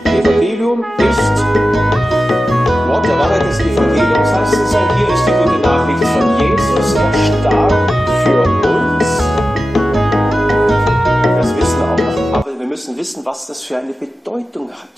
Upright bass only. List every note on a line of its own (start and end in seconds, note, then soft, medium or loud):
0.05 0.20 E2 medium
0.24 0.38 E2 medium
1.00 1.13 C#2 loud
1.18 1.71 G#1 medium
1.74 1.91 G#1 medium
1.92 2.01 B1 loud
2.02 2.10 F#2 medium
2.11 2.46 B1 medium
2.48 2.66 B1 loud
2.67 3.20 E2 loud
3.23 3.40 E2 medium
3.41 3.50 C#2 loud
3.50 3.59 G#1 medium
3.60 3.95 C#2 medium
3.97 4.14 G#1 medium
4.15 4.68 G#1 medium
4.71 4.89 F#2 medium
4.90 4.99 B1 loud
4.99 5.08 F#2 medium
5.08 5.44 B1 medium
5.46 5.64 F#2 medium
5.64 6.18 E2 loud
6.20 6.38 D#2 medium
6.39 6.48 C#2 loud
6.49 6.57 G#1 medium
6.58 6.93 C#2 medium
6.95 7.13 G#1 medium
7.14 7.67 G#1 loud
7.70 7.87 F#2 loud
7.88 7.97 B1 loud
7.98 8.06 F#2 medium
8.07 8.42 B1 medium
8.44 8.62 F#2 medium
8.63 9.16 E2 loud
9.19 9.36 D#2 medium
9.38 9.46 C#2 loud
9.47 9.56 G#1 medium
9.56 9.92 C#2 medium
9.93 10.11 G#1 medium
10.12 10.65 G#1 loud
10.68 10.85 G#1 medium
10.86 10.95 B1 loud
10.96 11.04 F#2 medium
11.05 11.40 B1 medium
11.42 11.60 F#2 medium
11.61 12.14 E2 medium
12.17 12.34 D#2 medium
12.35 12.42 C#2 loud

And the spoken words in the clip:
Evangelium ist Wort der Wahrheit des Evangeliums heißt es ja, hier ist die gute Nachricht von Jesus. Er starb für uns. Das wissen wir auch noch, aber wir müssen wissen, was das für eine Bedeutung hat